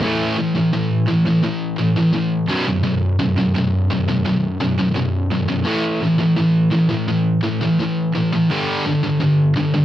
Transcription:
0.03 0.36 A2 medium
0.03 0.36 E3 medium
0.03 0.37 A3 loud
0.38 0.55 A2 medium
0.38 0.55 E3 medium
0.56 0.71 A2 medium
0.56 0.71 E3 medium
0.73 1.05 A2 medium
0.73 1.05 E3 loud
1.07 1.25 A2 medium
1.07 1.24 E3 medium
1.25 1.42 A2 medium
1.25 1.43 E3 medium
1.43 1.75 A2 medium
1.43 1.76 E3 medium
1.79 1.96 A2 medium
1.79 1.96 E3 medium
1.97 2.14 A2 medium
1.97 2.15 E3 medium
2.15 2.46 A2 medium
2.15 2.47 E3 loud
2.50 2.65 B1 loud
2.50 2.65 F#2 loud
2.50 2.66 B2 loud
2.68 2.82 B1 medium
2.68 2.82 F#2 medium
2.83 3.16 B1 medium
2.83 3.16 F#2 medium
3.19 3.35 B1 medium
3.19 3.35 F#2 medium
3.36 3.53 B1 medium
3.36 3.54 F#2 medium
3.54 3.87 B1 medium
3.54 3.87 F#2 loud
3.90 4.07 B1 medium
3.90 4.07 F#2 medium
4.08 4.24 B1 medium
4.08 4.24 F#2 medium
4.25 4.57 B1 medium
4.25 4.57 F#2 medium
4.61 4.77 B1 medium
4.61 4.77 F#2 medium
4.78 4.93 B1 medium
4.78 4.94 F#2 medium
4.94 5.27 B1 medium
4.94 5.28 F#2 medium
5.31 5.48 B1 medium
5.31 5.47 F#2 medium
5.48 5.66 B1 medium
5.48 5.67 F#2 medium
5.67 6.00 A2 loud
5.67 6.00 E3 loud
5.67 6.01 A3 loud
6.01 6.19 A2 medium
6.01 6.19 E3 medium
6.20 6.35 A2 medium
6.20 6.35 E3 medium
6.36 6.69 A2 medium
6.36 6.69 E3 loud
6.71 6.89 A2 medium
6.71 6.89 E3 medium
6.90 7.07 A2 medium
6.90 7.06 E3 medium
7.08 7.40 A2 medium
7.08 7.40 E3 medium
7.44 7.61 A2 medium
7.44 7.61 E3 medium
7.62 7.80 A2 medium
7.62 7.80 E3 medium
7.82 8.12 A2 medium
7.82 8.13 E3 medium
8.15 8.32 A2 medium
8.15 8.31 E3 medium
8.33 8.49 A2 medium
8.33 8.50 E3 medium
8.50 8.83 G2 medium
8.50 8.84 D3 loud
8.50 8.84 G3 loud
8.86 9.02 G2 medium
8.86 9.02 D3 medium
9.03 9.20 G2 medium
9.03 9.20 D3 medium
9.21 9.53 G2 medium
9.21 9.53 D3 loud
9.57 9.73 G2 medium
9.57 9.73 D3 medium
9.74 9.84 G2 medium
9.74 9.84 D3 medium

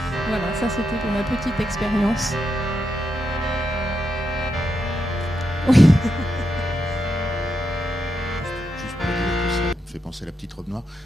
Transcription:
0.11 2.28 D#1 medium
0.11 2.28 D#2 medium
0.11 0.63 G4 loud
0.11 1.70 C5 loud
0.11 1.70 D#5 loud
0.38 0.63 G3 medium
0.65 0.90 G4 medium
0.93 1.41 C4 medium
1.47 1.71 G3 medium
1.76 1.99 G4 medium
1.76 2.21 D5 loud
2.02 2.26 C4 medium
2.30 4.47 D#1 medium
2.30 4.47 D#2 medium
2.30 2.83 G4 medium
2.30 3.36 C5 medium
2.30 3.36 D#5 loud
2.57 2.81 G3 medium
2.85 3.09 G4 medium
3.13 3.62 C4 medium
3.40 4.48 C5 medium
3.40 4.48 D#5 medium
3.40 4.48 G5 loud
3.68 3.93 G3 medium
3.96 4.21 G4 medium
4.25 4.48 C4 soft
4.52 6.72 F1 medium
4.52 6.71 F2 medium
4.52 8.38 A#4 medium
4.52 8.38 D5 medium
4.52 8.38 F5 loud
4.80 5.04 A#3 soft
5.07 5.32 F4 soft
5.35 5.85 D4 soft
5.91 6.16 A#3 soft
6.19 6.44 F4 soft
6.47 6.71 D4 soft
6.76 8.38 F1 medium
6.76 8.38 F2 medium
7.02 7.27 A3 soft
7.30 7.55 F4 medium
7.59 8.08 C4 soft
8.14 8.38 A3 soft
8.43 8.67 F4 medium
8.43 8.90 C5 medium
8.43 8.90 C6 medium
8.70 8.94 C4 soft
8.99 9.73 A#1 medium
8.99 9.73 A#2 medium
8.99 9.73 F3 medium
8.99 9.73 D4 medium
8.99 9.73 F4 medium
8.99 9.73 A#4 medium
8.99 9.73 F5 medium
8.99 9.73 A#5 loud

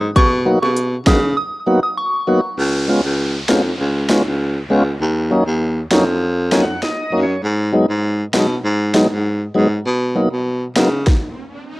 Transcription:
0.16 0.52 B2 loud
0.16 0.26 C#6 loud
0.16 kick loud
0.16 closed hi-hat medium
0.16 high bongo medium
0.45 0.59 F#3 medium
0.45 0.59 A#3 medium
0.45 0.59 B3 medium
0.45 0.59 D#4 medium
0.45 0.59 F#4 medium
0.62 0.97 B2 medium
0.62 0.71 C#6 medium
0.62 high bongo medium
0.77 closed hi-hat medium
1.06 1.35 C#3 loud
1.06 1.19 F#3 medium
1.06 1.19 A#3 medium
1.06 1.20 B3 medium
1.06 1.20 D#4 medium
1.06 1.20 F#4 medium
1.06 1.17 D#6 medium
1.06 kick medium
1.06 snare loud
1.06 high bongo medium
1.06 low bongo medium
1.37 1.47 D#6 medium
1.67 1.80 F#3 medium
1.67 1.80 A#3 medium
1.67 1.80 B3 medium
1.67 1.80 D#4 medium
1.67 1.80 F#4 medium
1.83 1.92 D#6 medium
1.98 2.41 C#6 medium
2.27 2.40 F#3 medium
2.27 2.41 A#3 medium
2.27 2.41 B3 medium
2.27 2.41 D#4 medium
2.27 2.41 F#4 medium
2.58 2.94 C#2 loud
2.58 downlifter medium
2.88 3.01 G#3 medium
2.88 3.01 B3 medium
2.88 3.02 C#4 medium
2.88 3.02 F4 medium
3.04 3.39 C#2 medium
3.48 3.72 F2 medium
3.48 3.62 G#3 medium
3.48 3.62 B3 medium
3.48 3.62 C#4 medium
3.48 3.62 F4 medium
3.48 snare loud
3.79 4.15 C#2 loud
4.09 4.22 G#3 medium
4.09 4.22 B3 medium
4.09 4.23 C#4 medium
4.09 4.23 F4 medium
4.09 snare loud
4.26 4.60 C#2 medium
4.70 4.94 C#2 medium
4.70 4.83 G#3 medium
4.70 4.83 B3 medium
4.70 4.83 C#4 medium
4.70 4.84 F4 loud
5.00 5.36 D#2 loud
5.30 5.43 F#3 medium
5.30 5.44 A#3 medium
5.30 5.44 C#4 medium
5.30 5.44 D#4 medium
5.47 5.81 D#2 medium
5.91 6.78 F2 loud
5.91 6.04 F#3 medium
5.91 6.04 A#3 medium
5.91 6.05 C#4 medium
5.91 6.05 D#4 medium
5.91 snare loud
6.51 6.65 F#3 medium
6.51 6.65 A#3 medium
6.51 6.65 C#4 medium
6.51 6.65 D#4 medium
6.51 6.61 G#5 medium
6.51 snare loud
6.62 6.81 F#5 medium
6.83 7.20 D#5 medium
6.83 snare medium
7.12 7.36 F#2 medium
7.12 7.25 F#3 medium
7.12 7.25 A#3 medium
7.12 7.26 C#4 medium
7.12 7.26 D#4 loud
7.23 7.42 C#5 medium
7.43 7.79 G#2 loud
7.72 7.86 F#3 medium
7.72 7.86 G#3 medium
7.72 7.86 B3 medium
7.72 7.86 D#4 medium
7.89 8.24 G#2 medium
8.33 8.58 B2 medium
8.33 8.47 F#3 medium
8.33 8.47 G#3 medium
8.33 8.47 B3 medium
8.33 8.47 D#4 medium
8.33 snare loud
8.64 9.00 G#2 loud
8.94 9.07 F#3 medium
8.94 9.07 G#3 medium
8.94 9.08 B3 medium
8.94 9.08 D#4 medium
8.94 snare loud
9.11 9.45 G#2 medium
9.54 9.79 G#2 medium
9.54 9.68 F#3 medium
9.54 9.68 G#3 medium
9.54 9.68 B3 medium
9.54 9.68 D#4 loud
9.86 10.21 B2 loud
9.86 riser medium
10.15 10.28 F#3 medium
10.15 10.29 A#3 medium
10.15 10.29 B3 medium
10.15 10.29 D#4 medium
10.32 10.66 B2 medium
10.76 11.05 C#3 medium
10.76 10.89 F#3 medium
10.76 10.89 A#3 medium
10.76 10.89 B3 medium
10.76 10.90 D#4 medium
10.76 snare loud
11.07 kick loud
11.07 snare medium

